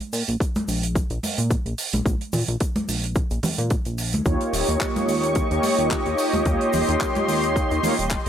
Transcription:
0.00 closed hi-hat
0.13 analog synth bass A#2, open hi-hat, shaker
0.28 analog synth bass A#1, closed hi-hat, shaker
0.40 kick, closed hi-hat, shaker
0.55 closed hi-hat, high conga, shaker
0.68 analog synth bass A#1, open hi-hat, shaker
0.83 closed hi-hat, shaker
0.95 kick, closed hi-hat, shaker
1.10 analog synth bass A#1, closed hi-hat, shaker
1.23 open hi-hat, high conga, shaker
1.38 analog synth bass A#2, closed hi-hat, shaker
1.50 kick, closed hi-hat, shaker
1.66 analog synth bass A#1, closed hi-hat
1.78 open hi-hat, shaker
1.93 analog synth bass A#1, closed hi-hat, high conga, shaker
2.06 analog synth bass A#1, kick, closed hi-hat, shaker
2.21 closed hi-hat
2.33 analog synth bass A#2, open hi-hat, low conga, shaker
2.48 analog synth bass A#1, closed hi-hat, shaker
2.60 kick, closed hi-hat, shaker
2.76 closed hi-hat, high conga, shaker
2.88 analog synth bass A#1, open hi-hat, shaker
3.03 closed hi-hat, shaker
3.15 kick, closed hi-hat, shaker
3.31 analog synth bass A#1, closed hi-hat, shaker
3.43 open hi-hat, high conga, low conga, shaker
3.58 analog synth bass A#2, closed hi-hat, shaker
3.70 kick, closed hi-hat, shaker
3.85 analog synth bass A#1, closed hi-hat, shaker
3.98 open hi-hat, shaker
4.13 analog synth bass D#2, closed hi-hat, high conga, shaker
4.25 analog synth bass D#2, analog polysynth A#3 D#4 F4 G4 C#5, analog synth pad G4 D#5 C#6, kick, closed hi-hat, shaker
4.41 closed hi-hat
4.53 analog synth bass D#1, open hi-hat, shaker
4.68 analog synth bass D#2, closed hi-hat, shaker
4.80 kick, clap, closed hi-hat, shaker
4.96 closed hi-hat, high conga, shaker
5.08 analog synth bass D#2, open hi-hat, shaker
5.24 closed hi-hat, shaker
5.35 kick, closed hi-hat, shaker
5.50 analog synth bass D#2, analog polysynth A#3 D#4 F4 G4 C#5, closed hi-hat, shaker
5.63 open hi-hat, high conga, shaker
5.78 analog synth bass D#1, closed hi-hat, shaker
5.91 kick, clap, closed hi-hat, shaker
6.06 analog synth bass D#2, closed hi-hat
6.18 open hi-hat, shaker
6.34 analog synth bass D#2, closed hi-hat, high conga, shaker
6.45 analog synth bass D#2, analog polysynth A#3 D#4 F4 G4 C#5, analog synth pad C6, kick, closed hi-hat, shaker
6.61 closed hi-hat
6.73 analog synth bass D#1, open hi-hat, low conga, shaker
6.89 analog synth bass D#2, closed hi-hat, shaker
7.00 kick, clap, closed hi-hat, shaker
7.15 closed hi-hat, high conga, shaker
7.29 analog synth bass D#2, open hi-hat, shaker
7.43 closed hi-hat, shaker
7.56 kick, closed hi-hat, shaker
7.71 analog synth bass D#2, closed hi-hat, shaker
7.83 analog polysynth A#3 D#4 F4 G4 C#5, open hi-hat, high conga, low conga, shaker
7.99 analog synth bass D#1, closed hi-hat, shaker
8.10 kick, clap, closed hi-hat, shaker

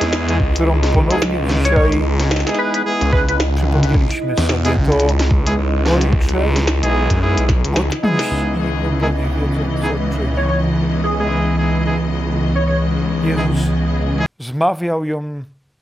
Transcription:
Already playing: horn section G#3 B3 D#4 E4 G#4, ambient pad E4 D#5 B5
0.01 detuned saw bass E2, snare, closed hi-hat
0.13 snare
0.28 horn section G#3 B3 D#4 E4 G#4, closed hi-hat
0.40 detuned saw bass C#2, kick
0.56 closed hi-hat
0.83 snare, closed hi-hat
0.94 kick
1.10 horn section G#3 B3 D#4 E4 G#4, closed hi-hat
1.22 detuned saw bass C#2, snare
1.49 snare
1.65 analog synth lead C#5, closed hi-hat
1.76 detuned saw bass C#2, analog synth lead C#5, kick
1.92 detuned saw bass C#2, closed hi-hat
2.20 snare, closed hi-hat
2.31 snare
2.36 snare
2.40 snare
2.47 horn section G#3 B3 D#4 E4 G#4, snare, closed hi-hat
2.49 snare
2.54 analog synth lead B4, snare
2.74 analog synth lead B4, closed hi-hat
2.86 horn section G#3 B3 D#4 E4 G#4
3.01 detuned saw bass C#2, closed hi-hat
3.12 horn section G#3 B3 D#4 E4 G#4, analog synth lead B4, kick
3.29 analog synth lead B4, closed hi-hat
3.40 snare
3.83 detuned saw bass C#2, closed hi-hat
3.94 detuned saw bass C#2, kick
4.11 closed hi-hat
4.37 detuned saw bass E2, snare, closed hi-hat
4.49 snare
4.65 horn section G#3 B3 D#4 E4 G#4, closed hi-hat
4.76 detuned saw bass C#2, kick
4.92 closed hi-hat
5.00 closed hi-hat
5.09 closed hi-hat
5.19 snare, closed hi-hat
5.31 kick
5.47 horn section G#3 B3 D#4 E4 G#4, closed hi-hat
5.58 detuned saw bass C#2
5.86 snare
6.01 closed hi-hat
6.13 detuned saw bass C#2, kick
6.28 detuned saw bass C#2, closed hi-hat
6.56 snare, closed hi-hat
6.67 snare
6.83 detuned saw bass B1, horn section G#3 B3 D#4 E4 G#4, closed hi-hat
7.10 detuned saw bass F#2, kick, closed hi-hat
7.22 horn section G#3 B3 D#4 E4 G#4
7.37 detuned saw bass B1, closed hi-hat
7.49 kick, snare
7.65 detuned saw bass C#2, closed hi-hat
7.76 detuned saw bass C#2, snare
7.92 snare, closed hi-hat
8.03 horn section G#3 B3 D#4 E4 G#4, mid tom
8.19 snare, closed hi-hat
8.31 detuned saw bass C#2, string section C#3 E3 B3 D#5, ambient pad E3
8.61 ambient pad B5
9.01 horn section G#3 B3 D#4 E4 G#4
9.83 horn section G#3 B3 D#4 E4 G#4
10.37 analog synth lead C#5
10.48 analog synth lead C#5
11.04 analog synth lead G#4
11.19 horn section G#3 B3 D#4 E4 G#4, analog synth lead G#4
11.58 horn section G#3 B3 D#4 E4 G#4
11.85 horn section G#3 B3 D#4 E4 G#4
12.55 analog synth lead C#5
12.67 string section G#4, analog synth lead C#5
13.37 horn section G#3 B3 D#4 E4 G#4
14.20 horn section G#3 B3 D#4 E4 G#4

